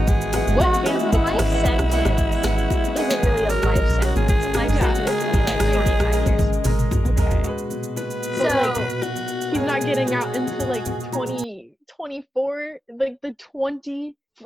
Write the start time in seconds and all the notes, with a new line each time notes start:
Already playing: E3 G#3 B3 C#4 F#4 G#4 B4 D#5 E5 F#5 G#5
0.07 G#1 G#4, kick, low conga, shaker
0.21 shaker
0.32 G#3 G#4 B4 D#5 E5 F#5, cross-stick, open hi-hat, low bongo, low conga, shaker
0.47 F#1, shaker
0.60 F#4, kick, high bongo, shaker
0.73 low bongo, shaker
0.85 G#3 E4 G#4 B4 D#5 E5 G#5, cross-stick, open hi-hat, shaker
0.99 high bongo, shaker
1.11 G#1 G#3 G#4 B4 D#5 E5 F#5, kick, low conga, shaker
1.27 shaker
1.39 G#1, cross-stick, open hi-hat, low bongo, shaker
1.51 G#3 G#4 B4 D#5 E5 F#5, shaker
1.65 kick, high bongo, shaker
1.79 B1, cross-stick, shaker
1.90 G#3 G#4 B4 D#5 E5 F#5, open hi-hat, shaker
2.05 G#1, cross-stick, high bongo, low bongo, shaker
2.18 kick, low conga, shaker
2.32 shaker
2.43 G#1 G#3 G#4 B4 D#5 E5 F#5, cross-stick, snare, open hi-hat, low bongo, low conga, shaker
2.58 shaker
2.70 kick, high bongo, shaker
2.84 low bongo, shaker
2.95 G#3 G#4 B4 D#5 E5 F#5, open hi-hat, shaker
3.10 snare, high bongo, shaker
3.21 G#1 C#3 G#3 G#4 A#4 C#5, kick, low conga, shaker
3.37 shaker
3.49 A#4, open hi-hat, low bongo, shaker
3.62 G#1 G#3 G#4 A#4 D#5, cross-stick, shaker
3.75 kick, high bongo, shaker
3.89 A#1, shaker
4.00 G#3 F#4 G#4 A#4 C#5, cross-stick, open hi-hat, shaker
4.16 G#1 G#4, high bongo, low bongo, shaker
4.28 G#1 G#4, kick, low conga, shaker
4.42 shaker
4.53 G#3 G#4 A#4 D#5, cross-stick, open hi-hat, low bongo, low conga, shaker
4.68 F#1 G#4, shaker
4.81 F#4, kick, high bongo, shaker
4.95 low bongo, shaker
5.06 G#3 G#4 A#4 D#5, cross-stick, open hi-hat, shaker
5.20 high bongo, shaker
5.32 G#1 G#3 G#4 A#4 D#5, kick, low conga, shaker
5.47 snare, shaker
5.60 G#1, cross-stick, open hi-hat, low bongo, shaker
5.72 G#3 G#4 A#4 D#5, shaker
5.86 kick, high bongo, shaker
6.00 A#1, cross-stick, shaker
6.11 G#3 G#4 A#4 D#5, open hi-hat, shaker
6.26 G#1, kick, high bongo, low bongo, shaker
6.39 kick, high tom, low conga, shaker
6.53 shaker
6.64 G#1 G#3 G#4 A#4 D#5, open hi-hat, mid tom, low bongo, low conga, shaker
6.79 mid tom, shaker
6.91 kick, mid tom, high bongo, shaker
7.05 A#1, low bongo, shaker
7.16 A#1 G#3 G#4 A#4 D#5, floor tom, open hi-hat, shaker
7.31 G#1, floor tom, high bongo, shaker
7.41 A#2 B2 G#3 F#4, low conga, shaker
7.46 G#4 B4
7.58 shaker
7.70 low bongo, shaker
7.83 shaker
7.96 B4, high bongo, shaker
8.10 shaker
8.23 shaker
8.37 high bongo, low bongo, shaker
8.49 low conga, shaker
8.63 shaker
8.75 low bongo, low conga, shaker
8.90 shaker
9.02 F#4, high bongo, shaker
9.16 low bongo, shaker
9.28 shaker
9.41 shaker
9.51 G#3 F#4 G#4, low conga, shaker
9.56 A#4 C#5
9.69 shaker
9.81 low bongo, shaker
9.94 shaker
10.07 F#4, high bongo, shaker
10.21 shaker
10.34 shaker
10.47 high bongo, low bongo, shaker
10.60 low conga, shaker
10.74 shaker
10.85 low bongo, low conga, shaker
11.00 shaker
11.12 A#5, high bongo, shaker
11.26 low bongo, shaker
11.38 shaker